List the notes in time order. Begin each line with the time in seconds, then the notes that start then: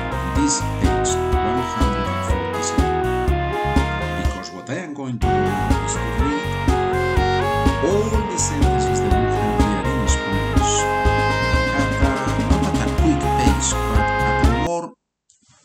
Already playing: G#3 C4 D#4 F4 A#4
0.11 C2 C4 D#4 A#4 C5, open hi-hat
0.35 G#3 C4 D#4 A#4, kick, closed hi-hat
0.59 G#1 C4 D#4 A#4, open hi-hat
0.83 G#1 G#3 C4 D#4 F#4 A#4, kick, snare, closed hi-hat
1.08 E1 B3 E4 F#4, open hi-hat
1.32 E3 B3 E4 F#4, kick, closed hi-hat
1.57 B3 E4 F#4 A#4, open hi-hat
1.80 B1 E3 B3 E4 F#4 B4, kick, snare, closed hi-hat
2.04 F#2 E4 F#4 C#5, open hi-hat
2.09 B3
2.28 E3 B3 E4 F#4 A#4 B4, kick, closed hi-hat
2.53 E4 F#4 G#4, open hi-hat
2.57 B3
2.78 D#2 E3 B3 E4 F#4, kick, snare, closed hi-hat
3.02 B1 E4 F#4, open hi-hat
3.06 B3
3.26 C#2 C#3 F3 G#3 D#4 F4, kick, closed hi-hat
3.30 F4
3.52 G#3 D#4 F4 G#4, open hi-hat
3.65 C#2
3.76 C#2 F3 G#3 D#4 F4 A#4, kick, snare, closed hi-hat
4.00 D#2 G#3 D#4 F4 C5, open hi-hat
4.25 kick, crash
5.22 F#1 F#3 A#3 C#4 F#4 G#4, kick, crash
5.46 A#3 C#4 G#4, open hi-hat
5.59 G#1
5.70 F#3 A#3 C#4 G#4 A#4, kick, snare, closed hi-hat
5.94 A#1 A#3 C#4 G#4 A#4 C5, open hi-hat
6.18 F#3 A#3 C#4 A#4, kick, closed hi-hat
6.23 G#4
6.43 F#1 A#3 C#4 G#4, open hi-hat
6.67 F#3 A#3 C#4 F#4 G#4, kick, snare, closed hi-hat
6.92 F1 A#3 C#4 G#4 C5, open hi-hat
7.16 F#1 F#3 A#3 C#4 F#4 G#4 A#4, kick, closed hi-hat
7.39 A#3 C#4 G#4 C#5, open hi-hat
7.54 G#1
7.65 F#3 A#3 C#4 G#4 A#4, kick, snare, closed hi-hat
7.90 F#1 A#3 C#4 G#4 C5, open hi-hat
8.13 F#3 A#3 C#4 G#4 A#4, kick, closed hi-hat
8.38 F#1 A#3 C#4 G#4, open hi-hat
8.61 C#2 F#3 A#3 C#4 F#4 G#4, kick, snare, closed hi-hat
8.87 F#1 C#4 G#4, open hi-hat
8.91 A#3
9.10 G#1 G#2 D#3 G#3 C4 D#4 F#4 G#4, kick, closed hi-hat
9.35 G#3 C4 D#4 G#4, open hi-hat
9.48 A#1
9.58 G#2 D#3 G#3 C4 D#4 G#4 A#4, kick, snare, closed hi-hat
9.62 G#4
9.83 C2 C4 D#4 G#4 A#4 C5, open hi-hat
9.88 G#3
10.06 G#3 C4 A#4, kick, closed hi-hat
10.10 D#4 G#4
10.32 G#1 G#3 C4 D#4 G#4, open hi-hat
10.54 G#2 D#3 G#3 C4 D#4 G#4, kick, snare, closed hi-hat
10.58 G#4
10.79 F#1 C4 D#4 G#4 C5, open hi-hat
10.83 G#3
11.04 G#1 G#2 D#3 G#3 C4 D#4 G#4, kick, snare
11.18 snare
11.28 G#3 C4 D#4 G#4 A#4, snare
11.40 A#1, snare
11.51 G#2 D#3 G#3 C4 D#4 G#4 C5, kick, snare
11.66 snare
11.77 G#1 G#3 C4 D#4 G#4 C5, snare
11.91 snare
12.00 G#3 C4 D#4 G#4 A#4, kick, snare
12.15 snare
12.24 G#1 G#3 C4 D#4 G#4, snare
12.39 snare
12.50 D#2 G#2 D#3 G#3 C4 D#4 G#4, kick, snare
12.62 snare
12.74 C2 G#3 C4 D#4 G#4, snare
12.86 snare
12.98 C#2 C#3 G#3 C4 F4 G#4, kick, crash
13.22 C#2 F4 G#4, hi-hat pedal, open hi-hat
13.27 C4
13.46 C2 C#3 G#3 C4 F4 G#4 A#4, kick, snare, hi-hat pedal, open hi-hat
13.71 A#1 F4 G#4 C5, hi-hat pedal, open hi-hat
13.75 C4
13.95 G#1 G#3 C4 F4 G#4 C5, kick, hi-hat pedal, open hi-hat
13.99 G#4
14.19 C2 F4 G#4, hi-hat pedal, open hi-hat
14.23 C4
14.43 C2 C#3 G#3 C4 F4 G#4 A#4, kick, snare, hi-hat pedal, open hi-hat